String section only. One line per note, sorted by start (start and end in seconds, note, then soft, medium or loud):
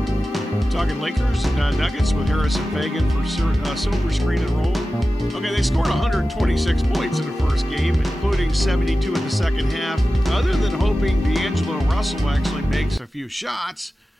0.00 1.98 G#3 medium
0.00 1.96 C4 medium
0.00 4.16 G4 medium
2.00 4.18 F3 medium
2.00 4.18 G#3 medium
2.00 4.18 D#4 medium
4.20 6.38 A#2 medium
4.20 6.38 G#3 medium
4.20 6.38 D4 medium
6.40 8.58 D#3 medium
6.40 10.77 C4 medium
6.40 8.58 G4 medium
8.60 10.79 G#3 medium
8.60 12.97 G4 medium
10.81 12.98 F3 medium
10.81 12.98 G#3 medium
10.81 12.98 D#4 medium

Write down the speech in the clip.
Talking Lakers and uh, Nuggets with Harrison Faigen for uh, silver screen and roll. Okay, they scored 126 points in the first game, including 72 in the second half. Other than hoping D'Angelo Russell actually makes a few shots,